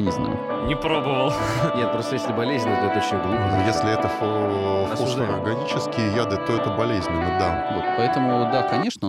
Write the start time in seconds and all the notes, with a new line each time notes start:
0.06 D2 B3 B4, frame drum
0.28 C#4 C#5
0.49 D4 D5, frame drum
0.82 E4 E5
0.92 D4 D5, frame drum
1.15 D5, frame drum
1.37 E4 E5, frame drum
1.58 D4 D5
1.81 E5, frame drum
2.02 D4 D5
2.24 C#4 C#5, frame drum
2.45 B3 B4, frame drum
2.66 F#4 F#5, frame drum
2.88 E4
3.09 D4 D5, frame drum
3.32 F#4 F#5
3.52 E4 E5, frame drum
3.75 D4 D5, frame drum
3.97 E4 E5, frame drum
4.20 D4 D5
4.42 D4 D5, frame drum
4.65 frame drum
4.85 frame drum
5.27 D2 B3 B4, frame drum
5.48 C#4 C#5
5.70 D4 D5, frame drum
5.91 E4 E5
6.13 D4 D5, frame drum
6.35 E4 E5, frame drum
6.57 D4 D5, frame drum
6.78 D4 D5
6.99 E4 E5, frame drum
7.21 F#4 F#5
7.42 E4 E5, frame drum
7.58 E5
7.65 D4, frame drum
7.74 E5
7.83 F#4 F#5
7.88 frame drum
8.07 E4 E5
8.28 D4 D5, frame drum
8.49 G4 G5
8.71 F#4 F#5
8.75 frame drum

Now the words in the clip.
не знаю. Не пробовал. Нет, просто если болезненно, то это очень глупо. Ну, если это фо- фосфорорганические яды, то это болезненно, да. Вот, поэтому, да, конечно,